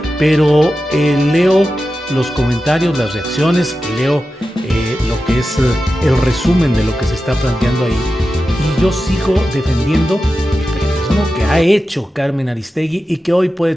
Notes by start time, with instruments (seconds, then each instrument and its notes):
Already playing: analog synth pad D5
0.04 analog synth bass B1, analog polysynth B3 D4 F#4, analog synth pad B4 F#5 D6, lead electric guitar D5, closed hi-hat
0.18 closed hi-hat
0.33 closed hi-hat
0.47 analog polysynth B3 D4 E4, closed hi-hat
0.62 lead electric guitar D5, closed hi-hat
0.77 closed hi-hat
0.91 analog polysynth B3 D4 F#4, closed hi-hat
1.06 closed hi-hat
1.20 analog polysynth B3 D4 F#4, closed hi-hat
1.35 closed hi-hat
1.50 closed hi-hat
1.64 analog polysynth B3 D4 A4, closed hi-hat
1.78 lead electric guitar B4, closed hi-hat
1.94 closed hi-hat
2.07 analog polysynth B3 D4 F#4, closed hi-hat
2.22 closed hi-hat
2.37 analog synth bass B1, analog polysynth B3 D4 F#4, analog synth pad E6, closed hi-hat
2.51 closed hi-hat
2.66 closed hi-hat
2.80 analog polysynth B3 D4 E4, closed hi-hat
2.95 lead electric guitar B4, closed hi-hat
3.10 closed hi-hat
3.24 analog polysynth B3 D4 F#4, closed hi-hat
3.38 closed hi-hat
3.53 analog polysynth B3 D4 F#4, closed hi-hat
3.69 closed hi-hat
3.82 analog polysynth B3 D4 A4, lead electric guitar F#4, closed hi-hat
3.97 closed hi-hat
4.41 snare
4.56 snare
4.70 analog synth bass A1, analog polysynth C4 E4 A4, analog synth pad A4 C5 E5 C6, lead electric guitar A4, kick, closed hi-hat, crash
4.86 closed hi-hat
4.99 analog synth bass A1, open hi-hat
5.14 analog polysynth C4 E4 G4, closed hi-hat
5.28 analog synth bass A1, lead electric guitar A4, snare, closed hi-hat
5.44 closed hi-hat
5.57 analog synth bass A1, analog polysynth C4 E4 A4, kick, open hi-hat
5.72 analog synth bass A1, closed hi-hat
5.86 analog synth bass A1, analog polysynth C4 E4 A4, kick, closed hi-hat
6.01 analog synth bass E2, closed hi-hat
6.15 analog synth bass A1, open hi-hat
6.30 analog polysynth C4 E4 B4, closed hi-hat
6.45 analog synth bass A1, lead electric guitar G4, snare, closed hi-hat
6.59 closed hi-hat
6.74 analog synth bass A1, analog polysynth C4 E4 A4, open hi-hat
6.88 closed hi-hat
7.03 analog synth bass A1, analog polysynth C4 E4 A4, analog synth pad D6, kick, closed hi-hat
7.17 closed hi-hat
7.32 analog synth bass A1, open hi-hat
7.47 analog polysynth C4 E4 G4, closed hi-hat
7.61 analog synth bass A1, lead electric guitar F#4, snare, closed hi-hat
7.75 closed hi-hat
7.90 analog synth bass A1, analog polysynth C4 E4 A4, kick, open hi-hat
8.05 analog synth bass A1, closed hi-hat
8.20 analog synth bass A1, analog polysynth C4 E4 A4, kick, closed hi-hat
8.34 analog synth bass E2, closed hi-hat
8.48 analog synth bass A1, lead electric guitar G4, kick, snare, open hi-hat
8.63 analog polysynth C4 E4 B4, closed hi-hat
8.78 analog synth bass A1, snare, closed hi-hat
8.93 closed hi-hat
9.07 analog synth bass A1, analog polysynth C4 E4 A4, kick, open hi-hat
9.22 closed hi-hat
9.36 analog synth bass D2, analog polysynth D4 G4 A4, lead electric guitar G4, analog synth pad D5 A5 D6, kick, closed hi-hat
9.51 closed hi-hat
9.65 analog synth bass D2, open hi-hat
9.80 analog polysynth D4 G4 A4, closed hi-hat
9.94 analog synth bass D2, lead electric guitar G4, snare, closed hi-hat
10.08 closed hi-hat
10.23 analog synth bass D2, analog polysynth D4 G4 A4, kick, open hi-hat
10.38 analog synth bass D2, closed hi-hat
10.52 analog synth bass D2, analog polysynth D4 G4 A4, kick, closed hi-hat
10.67 analog synth bass A1, closed hi-hat
10.81 analog synth bass D2, open hi-hat
10.96 analog polysynth D4 G4 B4, closed hi-hat
11.10 analog synth bass D2, lead electric guitar F#4, snare, closed hi-hat
11.25 closed hi-hat
11.40 analog synth bass D2, analog polysynth D4 G4 A4, open hi-hat
11.55 closed hi-hat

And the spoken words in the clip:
Pero eh, leo los comentarios, las reacciones, leo eh, lo que es eh, el resumen de lo que se está planteando ahí. Y yo sigo defendiendo el periodismo que ha hecho Carmen Aristegui y que hoy puede